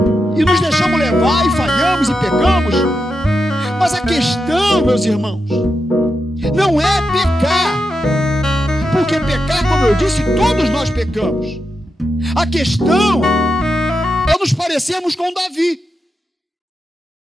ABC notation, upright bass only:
X:1
M:4/4
L:1/8
Q:"Swing" 1/4=151
K:G#m
V:1 name="Upright bass" clef=bass
G,,2 F,,2 D,,4 | B,,,4 D,,4 | G,,3 z D,,4 | G,,4 D,,4 |
C,,3 G,, E,,4 | C,,4 G,,,2 F,,,2 | G,,,4 B,,,2- (3B,,, D,, =A,,, | G,,,3 z D,,4 |
D,,4 A,,,3 C,, |]